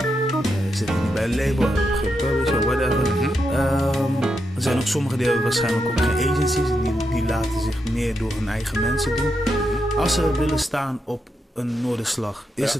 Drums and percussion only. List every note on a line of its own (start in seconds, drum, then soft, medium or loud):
0.00 kick soft
0.00 ride medium
0.29 ride medium
0.44 kick soft
0.44 snare medium
0.44 hi-hat pedal medium
0.44 ride medium
0.73 ride medium
0.88 kick soft
0.88 ride medium
1.17 ride medium
1.32 hi-hat pedal medium
1.32 high tom medium
1.46 high tom medium
1.60 high tom medium
1.75 kick medium
1.75 crash medium
2.04 ride soft
2.19 kick soft
2.19 hi-hat pedal soft
2.19 ride medium
2.48 ride soft
2.62 kick soft
2.62 ride medium
2.91 ride soft
3.05 kick soft
3.05 hi-hat pedal medium
3.05 ride medium
3.34 kick medium
3.34 ride medium
3.79 ride soft
3.93 kick soft
3.93 hi-hat pedal medium
3.93 ride medium
4.23 ride soft
4.37 kick soft
4.37 ride medium
4.67 snare soft
4.67 ride soft
4.81 kick soft
4.81 hi-hat pedal medium
4.81 ride medium
5.10 ride soft
5.24 kick soft
5.24 ride medium
5.54 ride soft
5.68 kick soft
5.68 hi-hat pedal medium
5.68 ride medium
5.98 kick medium
5.98 ride medium
6.41 ride soft
6.56 kick soft
6.56 hi-hat pedal medium
6.56 ride medium
6.85 ride soft
7.00 kick soft
7.00 ride medium
7.29 ride soft
7.43 kick soft
7.43 hi-hat pedal soft
7.43 ride medium
7.72 ride soft
7.87 kick soft
7.87 ride medium
8.16 ride soft
8.30 kick soft
8.30 hi-hat pedal medium
8.30 ride medium
8.60 ride soft
8.74 kick soft
8.74 ride medium
9.04 ride soft
9.18 kick soft
9.18 hi-hat pedal medium
9.18 ride medium
9.46 snare medium
9.46 ride medium
9.91 ride soft
10.05 kick soft
10.05 hi-hat pedal medium
10.05 ride medium
10.35 ride soft
10.49 kick soft
10.49 ride medium